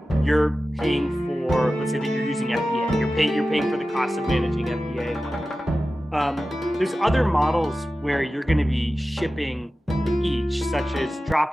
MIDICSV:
0, 0, Header, 1, 7, 480
1, 0, Start_track
1, 0, Tempo, 699301
1, 68, Time_signature, 4, 2, 24, 8
1, 7771, End_track
2, 0, Start_track
2, 0, Title_t, "Mandolin"
2, 0, Program_c, 0, 25
2, 549, Note_on_c, 0, 65, 71
2, 1029, Note_on_c, 0, 69, 93
2, 1041, Note_off_c, 0, 65, 0
2, 1370, Note_off_c, 0, 69, 0
2, 1378, Note_on_c, 0, 69, 84
2, 1742, Note_off_c, 0, 69, 0
2, 1745, Note_on_c, 0, 70, 87
2, 1974, Note_off_c, 0, 70, 0
2, 1976, Note_on_c, 0, 69, 95
2, 2202, Note_off_c, 0, 69, 0
2, 2222, Note_on_c, 0, 67, 78
2, 2455, Note_off_c, 0, 67, 0
2, 2457, Note_on_c, 0, 65, 75
2, 2696, Note_off_c, 0, 65, 0
2, 2698, Note_on_c, 0, 67, 77
2, 2936, Note_off_c, 0, 67, 0
2, 2939, Note_on_c, 0, 65, 81
2, 3178, Note_off_c, 0, 65, 0
2, 3181, Note_on_c, 0, 64, 64
2, 3411, Note_off_c, 0, 64, 0
2, 3414, Note_on_c, 0, 62, 59
2, 3870, Note_off_c, 0, 62, 0
2, 7771, End_track
3, 0, Start_track
3, 0, Title_t, "Qanun"
3, 0, Program_c, 1, 107
3, 574, Note_on_c, 1, 65, 99
3, 1046, Note_on_c, 1, 69, 100
3, 1404, Note_off_c, 1, 69, 0
3, 1407, Note_on_c, 1, 69, 98
3, 1497, Note_off_c, 1, 65, 0
3, 1762, Note_on_c, 1, 70, 99
3, 1803, Note_off_c, 1, 69, 0
3, 2009, Note_on_c, 1, 69, 103
3, 2050, Note_off_c, 1, 70, 0
3, 2247, Note_on_c, 1, 67, 86
3, 2482, Note_on_c, 1, 65, 91
3, 2666, Note_off_c, 1, 69, 0
3, 2669, Note_on_c, 1, 69, 63
3, 2719, Note_off_c, 1, 67, 0
3, 2721, Note_on_c, 1, 67, 85
3, 2911, Note_on_c, 1, 64, 62
3, 2944, Note_off_c, 1, 65, 0
3, 2947, Note_on_c, 1, 65, 83
3, 2988, Note_off_c, 1, 64, 0
3, 3201, Note_on_c, 1, 64, 84
3, 3242, Note_off_c, 1, 65, 0
3, 3434, Note_on_c, 1, 62, 59
3, 3473, Note_off_c, 1, 69, 0
3, 3478, Note_off_c, 1, 62, 0
3, 3480, Note_on_c, 1, 62, 50
3, 3529, Note_off_c, 1, 62, 0
3, 3531, Note_on_c, 1, 62, 54
3, 3583, Note_off_c, 1, 67, 0
3, 3585, Note_off_c, 1, 62, 0
3, 3588, Note_on_c, 1, 62, 53
3, 3648, Note_off_c, 1, 62, 0
3, 3650, Note_on_c, 1, 62, 60
3, 3687, Note_off_c, 1, 62, 0
3, 3690, Note_on_c, 1, 62, 47
3, 3743, Note_off_c, 1, 62, 0
3, 3746, Note_on_c, 1, 62, 59
3, 3790, Note_off_c, 1, 62, 0
3, 3793, Note_on_c, 1, 62, 48
3, 4157, Note_off_c, 1, 64, 0
3, 4261, Note_on_c, 1, 61, 72
3, 4302, Note_off_c, 1, 62, 0
3, 4374, Note_on_c, 1, 62, 75
3, 4415, Note_off_c, 1, 61, 0
3, 4468, Note_on_c, 1, 64, 83
3, 4543, Note_on_c, 1, 65, 85
3, 4584, Note_off_c, 1, 64, 0
3, 4625, Note_off_c, 1, 62, 0
3, 4628, Note_on_c, 1, 62, 71
3, 4707, Note_on_c, 1, 61, 66
3, 4748, Note_off_c, 1, 62, 0
3, 4755, Note_on_c, 1, 62, 80
3, 4796, Note_off_c, 1, 61, 0
3, 5092, Note_on_c, 1, 64, 77
3, 5133, Note_off_c, 1, 65, 0
3, 5241, Note_off_c, 1, 62, 0
3, 5244, Note_on_c, 1, 62, 65
3, 6048, Note_off_c, 1, 64, 0
3, 6269, Note_off_c, 1, 62, 0
3, 6796, Note_on_c, 1, 64, 85
3, 6907, Note_on_c, 1, 65, 98
3, 6948, Note_off_c, 1, 64, 0
3, 7283, Note_on_c, 1, 64, 88
3, 7324, Note_off_c, 1, 65, 0
3, 7403, Note_on_c, 1, 62, 82
3, 7523, Note_on_c, 1, 61, 85
3, 7564, Note_off_c, 1, 62, 0
3, 7771, Note_off_c, 1, 61, 0
3, 7771, Note_off_c, 1, 64, 0
3, 7771, End_track
4, 0, Start_track
4, 0, Title_t, "Cello section"
4, 0, Program_c, 2, 48
4, 554, Note_on_c, 2, 53, 77
4, 1001, Note_off_c, 2, 53, 0
4, 1035, Note_on_c, 2, 57, 87
4, 1364, Note_off_c, 2, 57, 0
4, 1396, Note_on_c, 2, 57, 90
4, 1725, Note_off_c, 2, 57, 0
4, 1747, Note_on_c, 2, 58, 86
4, 1985, Note_off_c, 2, 58, 0
4, 1992, Note_on_c, 2, 57, 91
4, 2461, Note_on_c, 2, 53, 73
4, 2467, Note_off_c, 2, 57, 0
4, 2697, Note_on_c, 2, 55, 79
4, 2701, Note_off_c, 2, 53, 0
4, 2922, Note_off_c, 2, 55, 0
4, 2940, Note_on_c, 2, 53, 77
4, 3181, Note_off_c, 2, 53, 0
4, 3183, Note_on_c, 2, 52, 66
4, 3419, Note_on_c, 2, 50, 66
4, 3422, Note_off_c, 2, 52, 0
4, 3901, Note_off_c, 2, 50, 0
4, 7771, End_track
5, 0, Start_track
5, 0, Title_t, "Upright bass"
5, 0, Program_c, 3, 32
5, 73, Note_on_c, 3, 38, 95
5, 813, Note_off_c, 3, 38, 0
5, 1033, Note_on_c, 3, 50, 91
5, 1773, Note_off_c, 3, 50, 0
5, 1984, Note_on_c, 3, 38, 88
5, 2169, Note_off_c, 3, 38, 0
5, 2942, Note_on_c, 3, 38, 90
5, 3687, Note_off_c, 3, 38, 0
5, 3902, Note_on_c, 3, 38, 78
5, 4647, Note_off_c, 3, 38, 0
5, 4858, Note_on_c, 3, 38, 94
5, 5606, Note_off_c, 3, 38, 0
5, 5820, Note_on_c, 3, 38, 96
5, 6569, Note_off_c, 3, 38, 0
5, 6780, Note_on_c, 3, 37, 85
5, 7530, Note_off_c, 3, 37, 0
5, 7771, End_track
6, 0, Start_track
6, 0, Title_t, "Darbuka"
6, 69, Note_on_c, 9, 64, 90
6, 137, Note_off_c, 9, 64, 0
6, 309, Note_on_c, 9, 62, 25
6, 378, Note_off_c, 9, 62, 0
6, 541, Note_on_c, 9, 63, 60
6, 610, Note_off_c, 9, 63, 0
6, 781, Note_on_c, 9, 62, 27
6, 850, Note_off_c, 9, 62, 0
6, 1025, Note_on_c, 9, 64, 85
6, 1094, Note_off_c, 9, 64, 0
6, 1266, Note_on_c, 9, 62, 25
6, 1335, Note_off_c, 9, 62, 0
6, 1385, Note_on_c, 9, 62, 27
6, 1454, Note_off_c, 9, 62, 0
6, 1750, Note_on_c, 9, 63, 61
6, 1818, Note_off_c, 9, 63, 0
6, 1985, Note_on_c, 9, 64, 75
6, 2054, Note_off_c, 9, 64, 0
6, 2226, Note_on_c, 9, 62, 30
6, 2295, Note_off_c, 9, 62, 0
6, 2343, Note_on_c, 9, 62, 28
6, 2412, Note_off_c, 9, 62, 0
6, 2465, Note_on_c, 9, 63, 61
6, 2534, Note_off_c, 9, 63, 0
6, 2704, Note_on_c, 9, 62, 28
6, 2772, Note_off_c, 9, 62, 0
6, 2941, Note_on_c, 9, 64, 81
6, 3010, Note_off_c, 9, 64, 0
6, 3061, Note_on_c, 9, 62, 29
6, 3129, Note_off_c, 9, 62, 0
6, 3184, Note_on_c, 9, 62, 26
6, 3253, Note_off_c, 9, 62, 0
6, 3301, Note_on_c, 9, 62, 26
6, 3370, Note_off_c, 9, 62, 0
6, 3419, Note_on_c, 9, 63, 52
6, 3482, Note_on_c, 9, 62, 58
6, 3488, Note_off_c, 9, 63, 0
6, 3537, Note_on_c, 9, 63, 67
6, 3550, Note_off_c, 9, 62, 0
6, 3600, Note_on_c, 9, 62, 69
6, 3606, Note_off_c, 9, 63, 0
6, 3664, Note_on_c, 9, 63, 75
6, 3669, Note_off_c, 9, 62, 0
6, 3725, Note_on_c, 9, 62, 78
6, 3732, Note_off_c, 9, 63, 0
6, 3779, Note_on_c, 9, 63, 90
6, 3794, Note_off_c, 9, 62, 0
6, 3839, Note_on_c, 9, 62, 85
6, 3848, Note_off_c, 9, 63, 0
6, 3894, Note_on_c, 9, 64, 102
6, 3908, Note_off_c, 9, 62, 0
6, 3963, Note_off_c, 9, 64, 0
6, 4017, Note_on_c, 9, 62, 22
6, 4086, Note_off_c, 9, 62, 0
6, 4141, Note_on_c, 9, 62, 25
6, 4210, Note_off_c, 9, 62, 0
6, 4261, Note_on_c, 9, 62, 24
6, 4330, Note_off_c, 9, 62, 0
6, 4376, Note_on_c, 9, 63, 64
6, 4445, Note_off_c, 9, 63, 0
6, 4854, Note_on_c, 9, 64, 89
6, 4923, Note_off_c, 9, 64, 0
6, 5219, Note_on_c, 9, 62, 26
6, 5288, Note_off_c, 9, 62, 0
6, 5576, Note_on_c, 9, 63, 58
6, 5645, Note_off_c, 9, 63, 0
6, 5704, Note_on_c, 9, 62, 26
6, 5773, Note_off_c, 9, 62, 0
6, 5823, Note_on_c, 9, 64, 83
6, 5892, Note_off_c, 9, 64, 0
6, 5944, Note_on_c, 9, 62, 22
6, 6013, Note_off_c, 9, 62, 0
6, 6061, Note_on_c, 9, 62, 24
6, 6130, Note_off_c, 9, 62, 0
6, 6182, Note_on_c, 9, 62, 24
6, 6250, Note_off_c, 9, 62, 0
6, 6298, Note_on_c, 9, 63, 63
6, 6366, Note_off_c, 9, 63, 0
6, 6549, Note_on_c, 9, 62, 25
6, 6618, Note_off_c, 9, 62, 0
6, 6783, Note_on_c, 9, 64, 84
6, 6851, Note_off_c, 9, 64, 0
6, 7024, Note_on_c, 9, 62, 22
6, 7093, Note_off_c, 9, 62, 0
6, 7143, Note_on_c, 9, 62, 22
6, 7211, Note_off_c, 9, 62, 0
6, 7508, Note_on_c, 9, 63, 58
6, 7577, Note_off_c, 9, 63, 0
6, 7625, Note_on_c, 9, 62, 22
6, 7694, Note_off_c, 9, 62, 0
6, 7741, Note_on_c, 9, 64, 83
6, 7771, Note_off_c, 9, 64, 0
6, 7771, End_track
7, 0, Start_track
7, 0, Title_t, "Frame drum"
7, 74, Note_on_c, 9, 64, 83
7, 143, Note_off_c, 9, 64, 0
7, 555, Note_on_c, 9, 64, 77
7, 624, Note_off_c, 9, 64, 0
7, 1024, Note_on_c, 9, 64, 91
7, 1092, Note_off_c, 9, 64, 0
7, 1747, Note_on_c, 9, 64, 64
7, 1816, Note_off_c, 9, 64, 0
7, 1979, Note_on_c, 9, 64, 84
7, 2048, Note_off_c, 9, 64, 0
7, 2458, Note_on_c, 9, 64, 61
7, 2526, Note_off_c, 9, 64, 0
7, 2933, Note_on_c, 9, 64, 76
7, 3002, Note_off_c, 9, 64, 0
7, 3654, Note_on_c, 9, 64, 66
7, 3722, Note_off_c, 9, 64, 0
7, 3892, Note_on_c, 9, 64, 81
7, 3960, Note_off_c, 9, 64, 0
7, 4374, Note_on_c, 9, 64, 63
7, 4443, Note_off_c, 9, 64, 0
7, 4861, Note_on_c, 9, 64, 77
7, 4930, Note_off_c, 9, 64, 0
7, 5582, Note_on_c, 9, 64, 67
7, 5650, Note_off_c, 9, 64, 0
7, 5821, Note_on_c, 9, 64, 68
7, 5890, Note_off_c, 9, 64, 0
7, 6303, Note_on_c, 9, 64, 62
7, 6372, Note_off_c, 9, 64, 0
7, 6789, Note_on_c, 9, 64, 72
7, 6857, Note_off_c, 9, 64, 0
7, 7513, Note_on_c, 9, 64, 62
7, 7582, Note_off_c, 9, 64, 0
7, 7771, End_track
0, 0, End_of_file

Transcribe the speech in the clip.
You're paying for let's say that you're using fba you're paying you're paying for the cost of managing fba and whatnot. Um, there's other models where you're going to be shipping the each such as drop